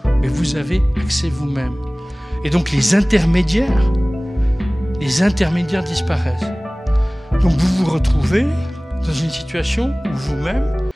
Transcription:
0.04 analog synth bass B1, synth keys B2 A3 D4 B4, analog synth pad A4 F#5 B5 D6, synth pluck A5, kick, closed hi-hat
0.73 analog synth bass D2, kick
0.96 analog synth bass D2, snare, closed hi-hat
1.64 analog synth bass B1
1.87 closed hi-hat
2.09 analog synth bass B1
2.32 analog synth bass B1, closed hi-hat
2.77 snare, closed hi-hat
3.00 analog synth bass G1
3.23 analog synth bass G#1, closed hi-hat
3.68 analog synth bass A1, synth keys A2 F#3 C4 B4, kick, closed hi-hat
4.14 synth pluck E5
4.37 analog synth bass B1, kick
4.59 analog synth bass C2, snare, closed hi-hat
5.06 synth keys A5
5.28 analog synth bass C2
5.50 synth keys F#5, analog synth pad A5, closed hi-hat
5.73 analog synth bass E2, synth keys G5
5.96 analog synth bass E2, synth keys F#5, closed hi-hat
6.41 synth pluck D5, synth keys E5, snare, closed hi-hat
6.65 synth keys D5
6.69 synth pluck F#5
6.86 synth keys D5, kick, closed hi-hat
7.31 analog synth bass C2, synth keys C3 B3 E4 D5, analog synth pad B4 E5 D6, kick, closed hi-hat
8.00 analog synth bass E2, kick
8.23 analog synth bass E2, snare, closed hi-hat
8.91 analog synth bass C2
9.14 analog synth pad E6, closed hi-hat
9.37 analog synth bass C2
9.59 analog synth bass C2, closed hi-hat
10.05 synth keys F#4 D5, snare, closed hi-hat
10.27 analog synth bass B1, synth keys A4 F#5
10.50 analog synth bass G#1, synth keys G4 E5, closed hi-hat
10.74 synth keys F#4 D5

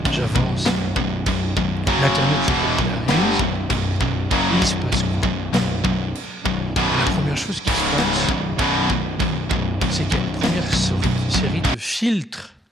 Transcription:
0.05 picked electric bass B0, distorted electric guitar B1 F#2, kick, crash
0.35 picked electric bass B0, distorted electric guitar B1 F#2, kick
0.65 picked electric bass B0, distorted electric guitar B1 F#2, snare, crash
0.96 picked electric bass B0, distorted electric guitar B1 F#2, kick
1.26 picked electric bass B0, distorted electric guitar B1 F#2, kick, crash
1.56 picked electric bass B0, distorted electric guitar B1 F#2, kick
1.87 picked electric bass F#1, distorted electric guitar F#2 C#3 F#3, kick, crash
2.48 picked electric bass E1, distorted electric guitar E2 B2 E3, kick, crash
2.78 picked electric bass B0, distorted electric guitar B1 F#2, kick
3.08 picked electric bass G1, distorted electric guitar G2 D3 G3, snare, crash
3.39 picked electric bass B0, distorted electric guitar B1 F#2, kick
3.70 picked electric bass B0, distorted electric guitar B1 F#2, kick, crash
4.00 picked electric bass B0, distorted electric guitar B1 F#2, kick
4.31 picked electric bass F#1, distorted electric guitar F#2 C#3 F#3, kick, crash
4.62 picked electric bass B0, distorted electric guitar B1 F#2, kick
4.92 picked electric bass B0, distorted electric guitar B1 F#2, kick, crash
5.23 picked electric bass B0, distorted electric guitar B1 F#2, kick
5.53 picked electric bass B0, distorted electric guitar B1 F#2, snare, crash
5.84 picked electric bass B0, distorted electric guitar B1 F#2, kick
6.15 crash
6.45 picked electric bass B0, distorted electric guitar B1 F#2, kick
6.76 picked electric bass B0, distorted electric guitar B1 F#2 B2, kick, crash
7.07 picked electric bass B0, distorted electric guitar B1 F#2, kick
7.37 crash
7.67 picked electric bass C#1, distorted electric guitar C#2 G#2 C#3, kick, crash
7.98 snare, crash
8.29 picked electric bass B0, distorted electric guitar B1 F#2, kick
8.59 picked electric bass B0, distorted electric guitar B1 F#2 B2, kick, crash
8.90 picked electric bass B0, distorted electric guitar B1 F#2, kick
9.20 picked electric bass B0, distorted electric guitar B1 F#2, kick, crash
9.51 picked electric bass B0, distorted electric guitar B1 F#2, kick
9.81 picked electric bass B0, distorted electric guitar B1 F#2, kick, crash
10.12 picked electric bass B0, distorted electric guitar B1 F#2, kick
10.42 picked electric bass B0, distorted electric guitar B1 F#2, snare, crash
10.73 picked electric bass B0, distorted electric guitar B1 F#2, kick
11.04 picked electric bass B0, distorted electric guitar B1 F#2, kick, crash
11.34 picked electric bass B0, distorted electric guitar B1 F#2, kick
11.64 picked electric bass C#1, distorted electric guitar C#2 G#2 C#3, kick, crash

